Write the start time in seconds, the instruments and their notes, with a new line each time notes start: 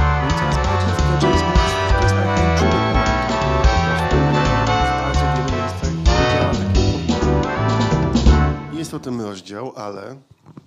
Already playing: upright bass D2, trombone section F#3 A3 C4, trumpet section A4 D5 F#5 C6
0.16 trombone section C3 F#3 B3, trumpet section A4 D5 F#5 B5
0.29 upright bass E2, kick, hi-hat pedal, ride
0.41 upright bass D2
0.50 upright bass C2, trombone section C3 F#3 A3, trumpet section C5 D5 A5, ride
0.54 trumpet section F#4
0.63 upright bass F#2, trombone section C3 F#3 A3, trumpet section F#4 C5 D5 A5, kick, ride
0.85 trombone section A3 C4 F#4, trumpet section D4 A4 C5 F#5, snare
0.98 upright bass D2, kick, hi-hat pedal, ride
1.20 trombone section D3 G3 B3, grand piano G3 B3 D4 E4 F#4, trumpet section G4 D5 E5 B5, ride
1.33 upright bass E2, kick, ride
1.53 trombone section D3 G3 B3, trumpet section G4 D5 E5 B5, kick, crash
1.66 upright bass F#2, hi-hat pedal
1.89 trombone section B3 D4 G4, trumpet section E4 B4 D5 G5, kick, ride
2.02 upright bass G2, kick, ride
2.23 trombone section B3 D4 F#4, trumpet section E4 B4 D5 F#5
2.37 upright bass E2, kick, hi-hat pedal, ride
2.58 trombone section E3 G3 C#4, grand piano A3 B3 C#4 E4 G4, trumpet section A4 E5 G5 C#6, ride
2.71 upright bass A1, grand piano A3 B3 C#4 E4 G4, kick, ride
2.93 trombone section E3 G3 C#4, trumpet section A4 E5 G5 C#6, kick
3.06 upright bass B1, kick, hi-hat pedal, ride
3.28 trombone section C#3 E3 A3, trumpet section G4 C#5 E5 A5, snare, ride
3.41 upright bass C#2, kick, ride
3.62 trombone section C#4 E4 G4, trumpet section E4 A4 C#5 G5, muted upright bass stroke, kick, crash
3.76 upright bass E2, hi-hat pedal
3.97 trombone section C3 F#3 A3, trumpet section F#4 C5 D5 A5, ride
4.11 upright bass D2, grand piano A3 C4 D4 E4 F#4, kick, ride
4.32 trombone section C3 F#3 A3, trumpet section F#4 C5 D5 A5, snare
4.45 upright bass A1, kick, hi-hat pedal, ride
4.66 trombone section A3 C4 F#4, trumpet section D4 A4 C5 F#5, ride
4.80 upright bass C2, kick
5.14 upright bass D2, trombone section A3 C4 F#4, trumpet section D4 A4 C5 F#5, kick, hi-hat pedal, ride
5.36 ride
5.48 upright bass F#2, trombone section A3 C4 E4, trumpet section C4 F#4 A4 E5, kick, ride
5.83 upright bass E2, hi-hat pedal
6.05 trombone section F#3 A3 D#4, trumpet section B3 F#4 A4 D#5, kick, crash
6.18 upright bass B2
6.30 floor tom
6.41 floor tom
6.52 upright bass G2, snare, hi-hat pedal
6.75 grand piano G3 B3 D4 E4 F#4, kick, crash
6.87 upright bass E2, kick
7.08 trombone section D3 G3 B3, trumpet section G3 D4 F#4 B4, snare, ride
7.21 upright bass D2, grand piano G3 B3 D4 E4 F#4, hi-hat pedal
7.43 trumpet section A3 D4 F#4 C5, trombone section C4, muted upright bass stroke, ride
7.55 upright bass A1, trombone section E3 G3 D4, trumpet section A3 E4 G4 D5
7.68 snare
7.79 snare
7.91 upright bass C2, hi-hat pedal, high tom
8.02 floor tom
8.15 snare
8.26 upright bass D2, trombone section D3 A3 C4 F#4, grand piano A3 C4 D4 E4 F#4, trumpet section E4 A4 C5 F#5, kick, snare, crash